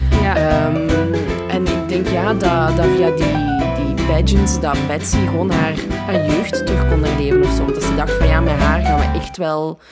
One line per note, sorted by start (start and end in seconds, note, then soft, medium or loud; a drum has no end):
0.00 0.11 C2 medium
0.11 0.49 D#2 medium
0.11 0.23 C3 medium
0.11 0.23 G3 medium
0.11 0.23 B3 medium
0.11 0.23 E4 medium
0.11 0.24 G4 medium
0.11 snare medium
0.11 hi-hat pedal medium
0.36 0.50 D#5 medium
0.36 snare soft
0.49 0.88 E2 medium
0.49 0.72 C3 medium
0.49 0.72 G3 medium
0.49 0.72 B3 medium
0.49 0.72 E4 medium
0.49 0.72 G4 medium
0.49 0.75 E5 loud
0.49 brush sweep soft
0.49 snare soft
0.76 0.89 D5 medium
0.88 1.26 F#2 medium
0.88 1.00 C3 medium
0.88 1.00 G3 medium
0.88 1.00 B3 medium
0.88 1.01 E4 medium
0.88 1.01 G4 medium
0.88 1.13 B4 medium
0.88 snare medium
0.88 hi-hat pedal medium
1.14 1.27 G#4 medium
1.14 snare soft
1.26 1.65 F2 medium
1.26 1.49 F3 medium
1.26 1.49 C4 medium
1.26 1.49 E4 medium
1.26 1.50 A4 medium
1.26 brush sweep soft
1.26 snare soft
1.30 1.53 A4 medium
1.53 1.66 C4 medium
1.65 2.04 E2 medium
1.65 1.77 F3 medium
1.65 1.78 C4 medium
1.65 1.78 E4 medium
1.65 1.92 E4 medium
1.65 1.78 A4 medium
1.65 snare medium
1.65 hi-hat pedal medium
1.91 2.03 F3 medium
1.91 2.03 A3 medium
1.91 2.03 C4 medium
1.91 2.03 E4 medium
1.91 2.04 F4 medium
1.91 2.05 G4 medium
1.91 snare soft
2.04 2.42 A1 loud
2.04 2.27 F3 medium
2.04 2.27 C4 medium
2.04 2.28 E4 medium
2.04 2.28 A4 medium
2.04 2.30 A4 medium
2.04 brush sweep soft
2.04 snare soft
2.29 2.41 F3 medium
2.29 2.41 A3 medium
2.29 2.42 C4 medium
2.29 2.42 E4 medium
2.29 2.43 G4 medium
2.29 2.42 G4 medium
2.43 2.81 C2 medium
2.43 2.55 F3 medium
2.43 2.55 C4 medium
2.43 2.56 E4 medium
2.43 2.67 F4 medium
2.43 2.56 A4 medium
2.43 snare medium
2.43 hi-hat pedal medium
2.68 2.81 E4 medium
2.68 snare soft
2.81 3.19 E2 medium
2.81 3.04 E3 medium
2.81 3.04 G3 medium
2.81 3.05 C4 medium
2.81 3.04 E4 medium
2.81 3.06 F#4 medium
2.81 3.05 B4 medium
2.81 brush sweep soft
2.81 snare soft
3.07 3.20 B4 loud
3.20 3.58 A1 medium
3.20 3.32 E3 medium
3.20 3.32 G3 medium
3.20 3.32 C4 medium
3.20 3.32 E4 medium
3.20 3.33 B4 medium
3.20 3.34 D5 medium
3.20 snare medium
3.20 hi-hat pedal medium
3.35 3.48 G5 loud
3.48 3.59 F#5 loud
3.58 3.96 B1 loud
3.58 3.81 E3 medium
3.58 3.81 G3 soft
3.58 3.81 C4 medium
3.58 3.82 E4 medium
3.58 3.82 B4 medium
3.58 4.33 E5 medium
3.58 brush sweep soft
3.58 snare soft
3.83 3.96 G3 medium
3.83 3.96 B3 medium
3.83 3.96 C4 medium
3.83 3.96 E4 medium
3.83 3.96 G4 medium
3.97 4.35 C2 loud
3.97 4.09 E3 medium
3.97 4.10 G3 medium
3.97 4.10 C4 medium
3.97 4.10 E4 medium
3.97 4.10 B4 medium
3.97 snare medium
3.97 hi-hat pedal medium
4.21 4.34 G3 medium
4.21 4.34 A3 medium
4.21 4.34 C4 medium
4.21 4.34 D4 medium
4.21 4.34 A4 medium
4.34 4.73 D2 medium
4.34 4.57 D3 medium
4.34 4.58 G3 medium
4.34 4.58 C4 medium
4.34 4.58 D4 medium
4.34 4.58 G4 medium
4.34 brush sweep medium
4.34 snare soft
4.72 5.11 F#2 medium
4.72 4.85 D3 medium
4.72 4.85 G3 medium
4.72 4.85 C4 medium
4.72 4.86 D4 medium
4.72 4.85 G4 medium
4.72 snare medium
4.72 hi-hat pedal medium
4.99 snare soft
5.12 5.50 G2 medium
5.12 5.35 D3 medium
5.12 5.35 G3 medium
5.12 5.35 C4 medium
5.12 5.35 D4 medium
5.12 5.35 G4 medium
5.12 brush sweep soft
5.12 snare soft
5.38 5.74 G3 medium
5.38 5.74 A3 medium
5.38 5.74 C4 medium
5.38 5.74 D4 medium
5.38 5.74 G4 medium
5.50 5.75 A2 medium
5.50 5.63 D3 medium
5.50 5.63 G3 medium
5.50 5.63 C4 medium
5.50 5.63 D4 medium
5.50 5.63 G4 medium
5.50 snare medium
5.50 hi-hat pedal medium
5.75 5.88 G3 medium
5.75 5.88 B3 medium
5.75 5.88 D4 medium
5.75 5.88 E4 medium
5.75 5.89 G4 medium
5.75 muted upright bass stroke soft
5.75 snare soft
5.89 6.27 G2 medium
5.89 6.12 G3 medium
5.89 6.12 B3 medium
5.89 6.12 E4 medium
5.89 6.12 G4 medium
5.89 brush sweep soft
5.89 snare soft
6.15 6.29 D#5 loud
6.28 6.66 E2 medium
6.28 6.40 G3 medium
6.28 6.40 B3 medium
6.28 6.40 E4 medium
6.28 6.40 G4 medium
6.28 6.53 D5 medium
6.28 snare medium
6.28 hi-hat pedal medium
6.53 6.65 G3 medium
6.53 6.65 B3 medium
6.53 6.66 D4 medium
6.53 6.65 E4 medium
6.53 6.66 G4 medium
6.53 6.68 C5 medium
6.66 7.04 C2 medium
6.66 6.88 G3 medium
6.66 6.89 B3 medium
6.66 6.89 E4 medium
6.66 6.89 G4 medium
6.66 6.91 B4 medium
6.66 brush sweep soft
6.66 snare soft
6.92 7.07 A4 medium
7.05 7.42 B1 medium
7.05 7.17 G3 medium
7.05 7.17 B3 medium
7.05 7.17 E4 medium
7.05 7.17 G4 medium
7.05 7.30 G4 medium
7.05 snare medium
7.05 hi-hat pedal medium
7.31 7.45 F#4 loud
7.43 7.67 A1 medium
7.43 7.65 E3 medium
7.43 7.65 G3 medium
7.43 7.66 C#4 medium
7.43 7.66 E4 medium
7.43 7.68 G4 medium
7.43 7.66 A4 medium
7.43 brush sweep soft
7.43 snare soft
7.68 7.81 G#4 loud
7.68 muted upright bass stroke soft
7.81 8.19 G1 medium
7.81 7.93 E3 medium
7.81 7.94 G3 medium
7.81 7.94 C#4 medium
7.81 7.94 E4 medium
7.81 7.94 A4 medium
7.81 8.07 A4 medium
7.81 snare medium
7.81 hi-hat pedal medium
8.07 8.21 B4 medium
8.07 snare soft
8.20 8.57 B1 medium
8.20 8.42 E3 medium
8.20 8.42 G3 medium
8.20 8.42 C#4 medium
8.20 8.43 E4 medium
8.20 8.43 A4 medium
8.20 8.46 C#5 medium
8.20 brush sweep medium
8.20 snare soft
8.46 8.59 D5 medium
8.57 8.96 C#2 loud
8.57 8.70 E3 medium
8.57 8.70 G3 medium
8.57 8.70 C#4 medium
8.57 8.70 E4 medium
8.57 8.71 A4 medium
8.57 snare medium
8.57 hi-hat pedal medium
8.62 8.84 E5 medium
8.84 8.98 F#5 loud
8.84 snare soft
8.97 9.20 D2 medium
8.97 9.19 D3 medium
8.97 9.19 G3 medium
8.97 9.19 C4 medium
8.97 9.20 D4 medium
8.97 9.20 G4 medium
8.97 9.35 G5 medium
8.97 brush sweep soft
8.97 snare soft
9.23 muted upright bass stroke soft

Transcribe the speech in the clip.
Ja. Ehm, en ik denk ja, dat, dat via die, die pageants, dat Patsy gewoon haar, haar jeugd terug kon herleven of zo. Of dat ze dacht van ja, met haar gaan we echt wel...